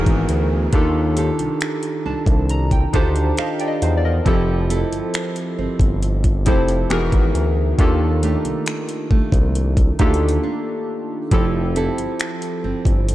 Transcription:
Already playing: E3 B3 D#4 F#4 G#4 A#4, downlifter
0.06 G#1, kick, closed hi-hat
0.29 D2, closed hi-hat
0.72 D#2 D#3 D4 F4 G4 A4, kick, closed hi-hat
1.17 D4 G4 A4, closed hi-hat
1.39 C2, closed hi-hat
1.61 finger snap, closed hi-hat
1.83 closed hi-hat
2.06 C2 D4 A5
2.26 C2, kick, closed hi-hat
2.49 A#5, closed hi-hat
2.71 G5, kick, closed hi-hat
2.93 D2 D4 D#4 F4 G4 A4 C5 A5, kick, closed hi-hat
3.16 closed hi-hat
3.37 G4 D#5 F5 A5, finger snap, closed hi-hat
3.60 D5 G5, closed hi-hat
3.68 D#5
3.82 E2 C5 F5, closed hi-hat
3.97 D5
4.05 A#4 D#5
4.25 F1 F3 C4 E4 G4 A4, kick, closed hi-hat
4.70 C4 E4 A4, closed hi-hat
4.92 G1, closed hi-hat
5.14 finger snap, closed hi-hat
5.36 closed hi-hat
5.58 G1 C4
5.79 G1, kick, closed hi-hat
6.02 closed hi-hat
6.24 kick, closed hi-hat
6.46 F1 F3 C4 E4 G4 A4 C5, kick, closed hi-hat
6.68 closed hi-hat
6.90 E1 E3 B3 D#4 F#4 G#4 A#4, finger snap, closed hi-hat
7.12 G#1, kick, closed hi-hat
7.35 D2, closed hi-hat
7.78 D#2 D#3 A#3 D4 F4 G4 A4, kick, closed hi-hat
8.23 A3 D4 G4, closed hi-hat
8.45 C2, closed hi-hat
8.66 finger snap, closed hi-hat
8.89 closed hi-hat
9.11 C2 A3, kick
9.32 C2, kick, closed hi-hat
9.55 closed hi-hat
9.77 kick, closed hi-hat
9.99 D2 A3 A#3 D4 D#4 F4 G4 A4, kick, closed hi-hat
10.14 closed hi-hat
10.29 closed hi-hat
10.43 D4
11.31 F1 F3 C4 E4 G4 A4, kick, closed hi-hat
11.76 C4 E4 A4, closed hi-hat
11.98 G1, closed hi-hat
12.20 finger snap, closed hi-hat
12.42 closed hi-hat
12.64 G1 C4
12.85 G1, kick, closed hi-hat
13.09 closed hi-hat

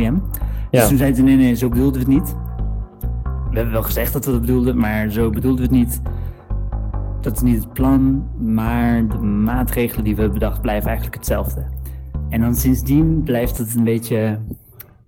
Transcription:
0.00 G1
0.41 G#1
0.85 A#1
1.72 C2
2.15 A#1
2.59 G#1
3.03 A#1
3.25 C2
3.46 G#1
3.90 A#1
4.33 C2
5.20 D2
5.63 C2
6.06 F1
6.50 G1
6.72 G#1
6.93 G1
7.37 G#1
7.80 A#1
8.67 C2
9.10 A#1
9.53 G#1
9.97 A#1
10.20 C2
10.41 G#1
10.85 A#1
11.27 C2
12.14 D2
12.57 C2
13.01 F1
13.44 G1

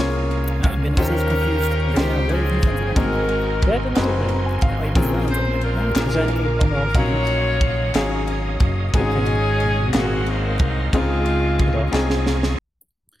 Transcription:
Already playing: C2 C#3 A#3 C#4 F4 G#4 A#4 C#5 F5 G#5
0.31 ride
0.63 C#2, kick, ride
0.97 D#3 C#4 D#4 F4 G4 A#4 C5 G5, kick, ride
1.30 ride
1.63 ride
1.96 C#2 C#3 D#4 F4 G4 C5 G5, snare, ride
2.29 C4 C#4 G#4, ride
2.62 G1, kick, ride
2.96 G#1 G#2 C4 D#4 F#4 G#4 A#4 G#5 C6, kick, ride
3.29 ride
3.62 kick, ride
3.95 F#1 C4 D#4 F#4 G#4 B4, snare, ride
4.03 C5
4.29 A#5, ride
4.46 G#5
4.61 G#1 F5, kick, ride
4.95 A#1 A#2 C4 C#4 F4 G#4 A#4 C5, kick, ride
5.28 C5, ride
5.61 D4 F4 A#4, ride
5.95 A#1 A#2 A#3 D4 F4 G#4 A#4 F5 D6, snare, clap, ride
6.28 ride
6.60 G#1, kick, ride
6.65 A#4
6.94 A#1 A#2 F#3 C#4 D#4 F4 F#4 A#4 C#5 D#5 F5 D#6, kick, ride
6.99 C#5
7.27 ride
7.61 kick, ride
7.94 G#1 F#3 C#4 D#4 G#4 F5, snare, clap, ride
8.27 ride
8.60 F#1, kick, ride
8.94 G#1 G#2 G#3 C4 C#4 D#4 F#4 G#4 G#5, kick, ride
9.00 C#4
9.26 ride
9.60 ride
9.93 G#1 G#2 A#3 C4 F#4 G#4 A#4 F5 C6, snare, clap, ride
9.97 F#4
10.26 F#3 C4 D#4, ride
10.59 C2, kick, ride
10.93 C#2 C#3 G#3 C4 D#4 F4 G#4 D#5 C#6, kick, ride
11.26 ride
11.59 kick, ride
11.92 C2 C4 C#4 D#4 F4 G#4, snare, clap
12.10 snare
12.27 snare
12.43 snare

